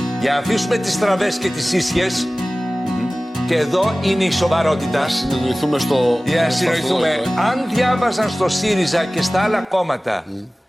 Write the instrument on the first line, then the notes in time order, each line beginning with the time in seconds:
steel-string acoustic guitar
Already playing: B2 F#3 B3
0.00 D#4 F#4
0.20 B3 D#4 F#4
0.45 B2 F#3 B3 D#4 F#4
0.93 F#3 B3 D#4 F#4
1.17 B3 D#4 F#4
1.42 B2 F#3 B3 D#4 F#4
1.65 B3 D#4 F#4
1.90 B2 F#3 B3 D#4 F#4
2.13 B3 D#4 F#4
2.38 B2 F#3 B3 D#4 F#4
2.86 F#3 B3 D#4 F#4
3.10 B3 D#4 F#4
3.35 B2 F#3 B3 D#4 F#4
3.59 B3 D#4 F#4
3.82 F#2 C#3 F#3 A#3 C#4 F#4
4.07 F#3 A#3 C#4 F#4
4.32 F#2 C#3 F#3 A#3 C#4 F#4
4.80 F#3 A#3 C#4 F#4
5.05 F#3 A#3 C#4 F#4
5.30 F#2 C#3 F#3 A#3 C#4 F#4
5.55 F#3 A#3 C#4 F#4
5.79 B2 F#3 B3 D#4 F#4
6.02 B3 D#4 F#4
6.27 B2 F#3 B3 D#4 F#4
6.75 F#3 B3 D#4 F#4
6.99 B3 D#4 F#4
7.25 B2 F#3 B3 D#4 F#4
7.49 B3 D#4 F#4
7.75 F#2 C#3 F#3 A#3 C#4 F#4
7.97 F#3 A#3 C#4 F#4
8.21 F#2 C#3 F#3 A#3 C#4 F#4
8.69 F#3 A#3 C#4 F#4
8.95 F#3 A#3 C#4 F#4
9.17 F#2 C#3 F#3 A#3 C#4 F#4
9.42 F#3 A#3 C#4 F#4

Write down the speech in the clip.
για να αφήσουμε τις στραβές και τις ίσιες, και εδώ είναι η σοβαρότητα. Να συνεννοηθούμε στο. Για να συνεννοηθούμε. Ε. Αν διάβαζαν στο ΣΥΡΙΖΑ και στα άλλα κόμματα mm.